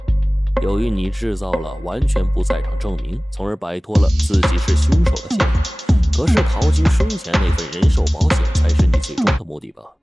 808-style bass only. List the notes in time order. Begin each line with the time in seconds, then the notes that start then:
0.08 G1
2.02 G1
3.95 D2
4.34 D2
4.68 D2
5.06 C2
5.55 D2
5.89 D2
6.27 D2
6.62 D2
7.00 C2
7.48 D2
7.82 D2
8.21 D2
8.55 D2
8.93 C2